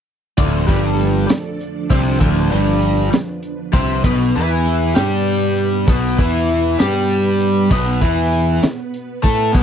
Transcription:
0.38 0.66 D1 medium
0.38 0.67 D2 loud
0.38 0.67 D3 loud
0.38 4.01 F3 medium
0.38 4.01 D4 medium
0.38 2.19 A4 medium
0.38 4.01 D5 medium
0.38 kick loud
0.38 closed hi-hat medium
0.68 1.26 G1 medium
0.68 1.28 G2 medium
0.68 1.28 G3 medium
0.68 kick medium
0.68 closed hi-hat medium
0.99 closed hi-hat medium
1.28 muted overdriven electric guitar stroke medium
1.28 muted picked electric bass stroke soft
1.28 snare loud
1.28 closed hi-hat loud
1.60 closed hi-hat medium
1.90 2.19 C2 medium
1.90 2.19 C3 medium
1.90 2.20 C4 medium
1.90 kick loud
1.90 closed hi-hat medium
2.19 2.49 D1 medium
2.19 2.49 D2 loud
2.19 2.50 D3 medium
2.19 9.50 B4 medium
2.19 kick loud
2.19 closed hi-hat medium
2.51 3.09 G1 medium
2.51 3.11 G2 medium
2.51 3.11 G3 medium
2.51 closed hi-hat medium
2.82 closed hi-hat medium
3.12 muted overdriven electric guitar stroke medium
3.12 muted picked electric bass stroke soft
3.12 snare loud
3.12 closed hi-hat medium
3.43 closed hi-hat medium
3.72 4.02 C2 medium
3.72 4.02 C3 medium
3.72 4.03 C4 medium
3.72 kick loud
3.72 closed hi-hat medium
4.04 4.32 B1 medium
4.04 4.33 B2 loud
4.04 9.62 B3 medium
4.04 4.34 B3 loud
4.04 kick loud
4.04 closed hi-hat medium
4.35 4.93 E2 medium
4.35 4.95 E3 medium
4.35 4.95 E4 medium
4.35 closed hi-hat medium
4.66 closed hi-hat medium
4.94 5.84 G2 medium
4.94 5.86 G3 medium
4.94 5.86 G4 medium
4.94 snare loud
4.94 closed hi-hat medium
5.27 closed hi-hat medium
5.57 closed hi-hat medium
5.87 6.16 B1 medium
5.87 6.17 B2 medium
5.87 6.17 B3 loud
5.87 kick loud
5.87 closed hi-hat medium
6.17 6.76 E2 medium
6.17 6.78 E3 medium
6.17 6.79 E4 medium
6.17 kick medium
6.17 closed hi-hat medium
6.49 closed hi-hat medium
6.78 7.68 G2 medium
6.78 7.70 G3 medium
6.78 7.70 G4 medium
6.78 snare loud
6.78 closed hi-hat loud
7.10 closed hi-hat medium
7.40 closed hi-hat medium
7.70 7.99 B1 medium
7.70 8.00 B2 medium
7.70 8.01 B3 loud
7.70 kick loud
7.70 closed hi-hat medium
8.01 8.59 E2 medium
8.01 8.62 E3 medium
8.01 8.62 E4 medium
8.01 kick medium
8.01 closed hi-hat medium
8.32 closed hi-hat medium
8.62 muted overdriven electric guitar stroke soft
8.62 muted picked electric bass stroke soft
8.62 snare loud
8.62 closed hi-hat medium
8.94 closed hi-hat medium
9.23 9.52 A2 medium
9.23 9.52 A3 medium
9.23 9.53 A4 medium
9.23 kick medium
9.23 closed hi-hat medium
9.52 9.62 B1 medium
9.52 9.62 B2 medium
9.52 9.62 B3 medium
9.52 kick loud
9.52 closed hi-hat medium

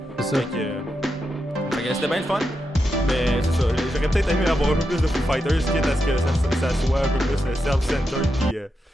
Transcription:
0.00 2.71 D3 medium
0.00 0.16 G3 medium
0.00 2.71 C4 medium
0.00 0.16 D4 medium
0.00 2.71 G4 medium
0.00 0.16 C5 medium
0.00 2.71 D5 medium
0.00 closed hi-hat medium
0.09 snare medium
0.18 0.29 G3 loud
0.18 0.29 D4 medium
0.18 0.29 C5 loud
0.18 closed hi-hat medium
0.35 snare loud
0.35 closed hi-hat medium
0.52 0.63 G3 medium
0.52 0.63 D4 medium
0.52 0.63 C5 medium
0.52 closed hi-hat medium
0.70 closed hi-hat medium
0.78 snare soft
0.86 snare loud
0.86 closed hi-hat medium
1.04 snare loud
1.21 snare medium
1.21 closed hi-hat medium
1.30 snare medium
1.30 closed hi-hat medium
1.33 snare medium
1.33 closed hi-hat medium
1.38 closed hi-hat medium
1.38 noise sweep medium
1.47 snare soft
1.55 1.66 G3 medium
1.55 1.66 D4 medium
1.55 1.66 C5 medium
1.55 closed hi-hat medium
1.72 snare loud
1.72 closed hi-hat medium
1.81 closed hi-hat soft
1.89 2.74 G3 medium
1.89 2.74 D4 medium
1.89 2.74 C5 medium
1.89 closed hi-hat medium
1.99 snare soft
2.06 snare loud
2.06 closed hi-hat medium
2.16 snare medium
2.16 closed hi-hat medium
2.20 snare medium
2.20 closed hi-hat medium
2.23 snare medium
2.23 closed hi-hat medium
2.32 snare loud
2.32 closed hi-hat medium
2.41 snare loud
2.41 closed hi-hat medium
2.50 snare loud
2.50 closed hi-hat medium
2.59 closed hi-hat medium
2.67 closed hi-hat soft
2.75 2.91 E1 loud
2.75 8.20 E3 medium
2.75 8.20 B3 medium
2.75 8.51 G4 medium
2.75 8.20 D5 medium
2.75 kick loud
2.75 closed hi-hat loud
2.75 closed hi-hat medium
2.75 crash loud
2.75 impact medium
2.84 snare medium
2.92 3.42 G1 loud
2.92 3.03 G3 loud
2.92 3.03 E4 medium
2.92 3.03 D5 loud
2.92 closed hi-hat medium
3.09 snare loud
3.09 closed hi-hat medium
3.09 closed hi-hat loud
3.18 cross-stick medium
3.18 closed hi-hat soft
3.27 3.38 G3 medium
3.27 3.38 E4 medium
3.27 3.38 D5 medium
3.27 closed hi-hat medium
3.27 open hi-hat medium
3.35 cross-stick soft
3.44 3.94 E2 loud
3.44 closed hi-hat medium
3.52 snare medium
3.61 kick loud
3.61 closed hi-hat medium
3.70 cross-stick soft
3.70 closed hi-hat soft
3.78 snare loud
3.78 closed hi-hat medium
3.87 snare soft
3.95 4.28 E1 loud
3.95 closed hi-hat medium
3.95 open hi-hat medium
4.04 closed hi-hat soft
4.12 kick loud
4.12 closed hi-hat loud
4.12 closed hi-hat medium
4.21 snare soft
4.30 4.80 G1 medium
4.30 4.41 G3 medium
4.30 4.41 E4 medium
4.30 4.41 D5 medium
4.30 closed hi-hat medium
4.47 snare loud
4.47 closed hi-hat loud
4.55 cross-stick medium
4.55 closed hi-hat soft
4.64 5.65 G3 medium
4.64 5.65 E4 medium
4.64 5.65 D5 medium
4.64 closed hi-hat medium
4.64 open hi-hat medium
4.73 cross-stick soft
4.81 closed hi-hat loud
4.81 closed hi-hat medium
4.89 snare soft
4.98 5.31 F1 loud
4.98 kick loud
4.98 closed hi-hat medium
5.06 snare medium
5.06 closed hi-hat soft
5.14 snare loud
5.14 closed hi-hat medium
5.32 closed hi-hat medium
5.32 open hi-hat medium
5.41 closed hi-hat soft
5.50 5.65 E1 loud
5.50 kick loud
5.50 closed hi-hat medium
5.58 snare medium
5.67 6.17 G1 loud
5.67 5.78 G3 loud
5.67 5.78 E4 loud
5.67 5.78 D5 loud
5.67 closed hi-hat medium
5.84 snare loud
5.84 closed hi-hat medium
5.92 cross-stick medium
5.92 closed hi-hat soft
6.00 6.12 G3 medium
6.00 6.12 E4 medium
6.00 6.12 D5 medium
6.00 closed hi-hat medium
6.00 open hi-hat medium
6.10 cross-stick soft
6.18 6.68 E2 loud
6.18 closed hi-hat medium
6.26 snare soft
6.34 kick loud
6.34 closed hi-hat medium
6.44 cross-stick soft
6.44 closed hi-hat soft
6.52 snare loud
6.52 closed hi-hat medium
6.61 snare medium
6.69 7.02 E1 loud
6.69 snare medium
6.69 closed hi-hat medium
6.69 open hi-hat medium
6.73 snare medium
6.73 closed hi-hat medium
6.78 snare loud
6.78 closed hi-hat soft
6.78 closed hi-hat medium
6.87 kick loud
6.87 closed hi-hat medium
6.95 snare soft
7.04 7.54 G1 loud
7.04 7.15 G3 medium
7.04 7.15 E4 medium
7.04 7.15 D5 loud
7.04 closed hi-hat medium
7.20 snare loud
7.20 closed hi-hat medium
7.30 cross-stick medium
7.30 closed hi-hat soft
7.38 closed hi-hat medium
7.38 open hi-hat medium
7.47 cross-stick soft
7.55 8.05 E1 loud
7.55 closed hi-hat loud
7.55 closed hi-hat medium
7.63 snare soft
7.72 kick loud
7.72 closed hi-hat medium
7.81 snare medium
7.81 closed hi-hat soft
7.89 snare medium
7.89 snare loud
7.89 closed hi-hat medium
8.07 snare loud
8.07 closed hi-hat medium
8.07 open hi-hat medium
8.14 8.22 G3 medium
8.14 8.22 E4 medium
8.14 8.22 D5 medium
8.14 closed hi-hat soft
8.24 8.40 C2 medium
8.24 8.51 D3 medium
8.24 8.51 C4 medium
8.24 8.51 D5 medium
8.24 kick loud
8.24 closed hi-hat medium
8.33 snare medium
8.40 8.51 D2 loud
8.40 8.51 G3 loud
8.40 8.51 D4 medium
8.40 8.51 C5 loud
8.40 closed hi-hat medium

